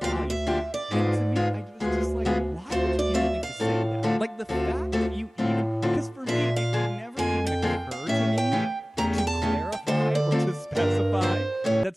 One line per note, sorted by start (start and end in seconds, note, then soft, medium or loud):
0.01 0.73 D2 medium
0.01 0.23 D3 medium
0.01 0.23 F3 medium
0.01 0.23 A#3 medium
0.01 0.23 D4 medium
0.01 0.23 G4 medium
0.01 0.11 F5 loud
0.30 0.73 E5 medium
0.47 0.58 D3 medium
0.47 0.58 F3 medium
0.47 0.58 A#3 medium
0.47 0.58 D4 medium
0.47 0.58 G4 medium
0.74 1.32 D5 medium
0.91 1.63 G#2 medium
0.91 1.12 D3 medium
0.91 1.12 G#3 medium
0.91 1.13 B3 medium
0.91 1.13 F4 medium
0.91 1.13 G#4 medium
1.36 1.47 D3 medium
1.36 1.47 G#3 medium
1.36 1.47 B3 medium
1.36 1.47 F4 medium
1.36 1.48 G#4 medium
1.80 2.53 D2 medium
1.80 2.02 D3 medium
1.80 2.02 G#3 medium
1.80 2.02 B3 medium
1.80 2.02 F4 medium
1.80 2.02 G#4 medium
2.25 2.36 D3 medium
2.25 2.37 G#3 medium
2.25 2.37 B3 loud
2.25 2.37 F4 medium
2.25 2.37 G#4 medium
2.69 3.42 D2 loud
2.69 2.91 D3 medium
2.69 2.91 A3 medium
2.69 2.92 C4 medium
2.69 2.92 F4 medium
2.69 2.92 A4 medium
2.69 2.97 C5 medium
2.99 3.14 D5 medium
3.14 3.25 D3 medium
3.14 3.26 A3 medium
3.14 3.26 C4 medium
3.14 3.26 F4 loud
3.14 3.26 A4 medium
3.14 3.41 E5 loud
3.43 5.79 F5 medium
3.59 4.12 A2 medium
3.59 3.81 D3 medium
3.59 3.81 A3 medium
3.59 3.81 C4 medium
3.59 3.81 F4 medium
3.59 3.81 A4 medium
4.03 4.15 D3 medium
4.03 4.15 A3 medium
4.03 4.15 C4 medium
4.03 4.15 F4 medium
4.03 4.15 A4 medium
4.48 5.20 D2 medium
4.48 4.70 D3 medium
4.48 4.70 A3 medium
4.48 4.70 C4 medium
4.48 4.71 F4 medium
4.48 4.71 A4 medium
4.92 5.04 D3 medium
4.92 5.05 A3 medium
4.92 5.04 C4 medium
4.92 5.05 F4 medium
4.92 5.05 A4 medium
5.38 6.09 A2 medium
5.38 5.59 D3 medium
5.38 5.59 A3 medium
5.38 5.60 C4 medium
5.38 5.60 F4 medium
5.38 5.60 A4 medium
5.82 5.94 D3 medium
5.82 5.94 A3 medium
5.82 5.94 C4 medium
5.82 5.94 F4 medium
5.82 5.94 A4 medium
6.26 6.99 A#2 medium
6.26 6.48 D3 medium
6.26 6.49 F3 medium
6.26 6.48 A#3 medium
6.26 6.49 D4 medium
6.26 6.49 G#4 medium
6.26 6.56 E5 medium
6.56 6.98 F5 loud
6.73 6.84 D3 medium
6.73 6.84 F3 medium
6.73 6.84 A#3 medium
6.73 6.84 D4 medium
6.73 6.84 G#4 medium
7.17 7.89 F2 medium
7.17 7.38 D3 medium
7.17 7.38 F3 medium
7.17 7.38 A#3 medium
7.17 7.38 D4 medium
7.17 7.39 G#4 medium
7.17 7.46 G#5 medium
7.47 7.91 G5 loud
7.62 7.73 D3 medium
7.62 7.73 F3 medium
7.62 7.73 A#3 medium
7.62 7.74 D4 medium
7.62 7.74 G#4 medium
7.91 8.08 F5 medium
8.06 8.60 A2 medium
8.06 8.28 C#3 medium
8.06 8.28 E3 medium
8.06 8.28 A3 medium
8.06 8.28 C#4 medium
8.06 8.28 G4 medium
8.06 8.37 E5 medium
8.38 8.78 G5 medium
8.52 8.63 C#3 medium
8.52 8.63 E3 medium
8.52 8.63 A3 medium
8.52 8.63 C#4 medium
8.52 8.63 G4 medium
8.96 9.68 E2 medium
8.96 9.18 C#3 medium
8.96 9.18 E3 medium
8.96 9.18 A3 medium
8.96 9.18 C#4 medium
8.96 9.18 G4 medium
8.96 9.03 A#5 loud
9.18 9.25 G5 medium
9.27 9.71 A5 loud
9.42 9.52 C#3 medium
9.42 9.53 E3 medium
9.42 9.53 A3 medium
9.42 9.53 C#4 medium
9.42 9.53 G4 loud
9.72 9.77 G5 medium
9.86 10.57 D3 medium
9.86 10.07 D3 medium
9.86 10.07 A3 medium
9.86 10.07 C4 medium
9.86 10.08 F4 medium
9.86 10.08 A4 medium
9.86 10.15 C5 medium
10.15 10.76 D5 medium
10.31 10.42 D3 medium
10.31 10.42 A3 medium
10.31 10.42 C4 medium
10.31 10.42 F4 medium
10.31 10.42 A4 medium
10.75 11.47 G2 medium
10.75 10.96 D3 medium
10.75 10.96 F3 medium
10.75 10.96 A#3 medium
10.75 10.97 D4 medium
10.75 10.97 G4 medium
10.75 11.17 A#4 medium
11.21 11.31 D3 medium
11.21 11.32 F3 medium
11.21 11.32 A#3 loud
11.21 11.32 D4 medium
11.21 11.32 G4 medium
11.21 11.66 C5 medium
11.64 11.84 A2 medium
11.64 11.84 C#3 medium
11.64 11.84 E3 medium
11.64 11.84 A3 medium
11.64 11.84 C#4 medium
11.64 11.84 G4 medium
11.64 11.84 C#5 medium